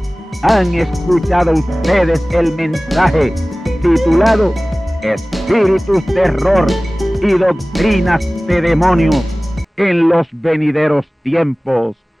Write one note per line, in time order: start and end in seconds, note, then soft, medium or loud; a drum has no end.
0.00 0.12 G1 medium
0.00 1.19 D3 medium
0.00 1.19 G3 medium
0.00 9.64 A3 medium
0.00 0.29 G4 medium
0.00 1.19 F#5 medium
0.00 9.64 B5 medium
0.00 cabasa soft
0.18 high conga medium
0.33 kick medium
0.33 cabasa medium
0.33 claves medium
0.48 0.95 B1 medium
0.48 snare medium
0.48 cabasa soft
0.65 cabasa soft
0.77 1.21 E3 medium
0.77 1.21 D4 medium
0.77 1.21 G4 medium
0.77 1.22 A4 medium
0.77 1.22 F#5 loud
0.77 kick medium
0.77 cabasa soft
0.77 claves medium
0.93 1.03 G1 loud
0.93 kick loud
0.93 cabasa medium
1.09 high conga medium
1.09 cabasa soft
1.23 2.36 B1 medium
1.23 9.64 D3 medium
1.23 5.74 E3 medium
1.23 5.74 D4 medium
1.23 1.86 A4 medium
1.23 kick loud
1.23 cabasa soft
1.39 low conga medium
1.39 cabasa soft
1.39 claves medium
1.56 cabasa medium
1.68 1.85 B3 medium
1.68 1.86 A4 medium
1.68 1.86 C#5 medium
1.68 1.86 D5 medium
1.68 1.87 E5 loud
1.68 low conga medium
1.68 cabasa soft
1.83 2.43 B4 medium
1.83 snare medium
1.83 high conga medium
1.83 cabasa soft
1.83 claves medium
2.15 cabasa medium
2.30 kick loud
2.30 cabasa soft
2.30 claves medium
2.44 2.52 B4 medium
2.44 cabasa soft
2.61 high conga medium
2.73 3.53 C#5 loud
2.73 kick medium
2.73 low conga medium
2.73 cabasa medium
2.73 claves medium
2.88 3.00 F#1 medium
2.88 4.06 B3 medium
2.88 4.08 D4 medium
2.88 4.07 A4 medium
2.88 4.08 C#5 medium
2.88 snare medium
2.92 4.09 E5 loud
2.92 cabasa soft
3.04 3.25 B1 medium
3.04 cabasa soft
3.21 kick loud
3.21 cabasa soft
3.21 claves medium
3.35 3.45 E2 loud
3.35 cabasa medium
3.51 3.66 A4 medium
3.51 high conga medium
3.51 cabasa soft
3.65 4.79 B1 loud
3.65 3.74 B4 medium
3.65 kick loud
3.65 cabasa soft
3.65 claves medium
3.82 low conga medium
3.82 cabasa soft
3.96 4.56 C#5 loud
3.96 cabasa medium
4.10 4.28 B3 loud
4.10 4.28 A4 medium
4.10 4.28 C#5 medium
4.10 4.29 D5 medium
4.10 4.29 E5 loud
4.10 low conga medium
4.10 cabasa soft
4.10 claves medium
4.26 snare medium
4.26 high conga medium
4.26 cabasa soft
4.56 5.13 E5 loud
4.56 cabasa medium
4.56 claves medium
4.72 kick loud
4.72 cabasa soft
4.87 4.97 D2 medium
4.87 cabasa soft
5.02 high conga medium
5.02 claves medium
5.17 kick medium
5.17 cabasa medium
5.32 5.42 F#1 medium
5.32 5.75 B3 medium
5.32 5.76 A4 medium
5.32 5.76 C#5 medium
5.32 5.76 D5 medium
5.32 5.77 E5 loud
5.32 snare medium
5.32 cabasa soft
5.47 cabasa soft
5.47 claves medium
5.63 kick medium
5.63 cabasa soft
5.78 9.64 G3 medium
5.78 9.64 E4 medium
5.78 kick medium
5.78 cabasa medium
5.93 high conga loud
5.93 cabasa soft
5.93 claves medium
6.08 7.21 A1 loud
6.08 6.69 G4 loud
6.08 kick loud
6.08 cabasa soft
6.24 low conga medium
6.24 cabasa soft
6.38 cabasa medium
6.38 claves medium
6.53 6.70 A3 medium
6.53 6.71 E4 medium
6.53 6.71 G4 medium
6.53 6.71 C#5 loud
6.53 low conga medium
6.53 cabasa soft
6.67 6.78 A4 loud
6.67 snare medium
6.67 high conga medium
6.67 cabasa soft
6.84 claves medium
6.99 9.64 G4 medium
6.99 cabasa medium
7.15 kick loud
7.15 cabasa soft
7.29 cabasa soft
7.29 claves medium
7.44 high conga medium
7.59 kick medium
7.59 low conga medium
7.59 cabasa medium
7.73 7.85 E1 loud
7.73 8.92 A3 medium
7.73 8.92 E4 medium
7.73 8.93 G4 medium
7.73 snare medium
7.73 cabasa soft
7.73 claves medium
7.78 8.94 C#5 loud
7.90 8.10 A1 medium
7.90 cabasa soft
8.05 kick loud
8.05 cabasa soft
8.20 8.31 C#2 loud
8.20 cabasa medium
8.20 claves medium
8.36 high conga medium
8.36 cabasa soft
8.50 9.64 A1 loud
8.50 kick loud
8.50 cabasa soft
8.67 low conga loud
8.67 cabasa soft
8.67 claves medium
8.82 cabasa medium
8.94 9.12 A3 loud
8.94 9.13 E4 medium
8.94 9.13 G4 medium
8.94 9.13 C#5 loud
8.94 low conga medium
8.98 cabasa soft
9.12 snare medium
9.12 high conga medium
9.12 cabasa soft
9.12 claves medium
9.29 cabasa soft
9.43 cabasa medium
9.57 kick loud
9.57 cabasa soft
9.57 claves medium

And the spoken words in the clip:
¿Han escuchado ustedes el mensaje titulado espíritus de error y doctrinas de demonios en los venideros tiempos.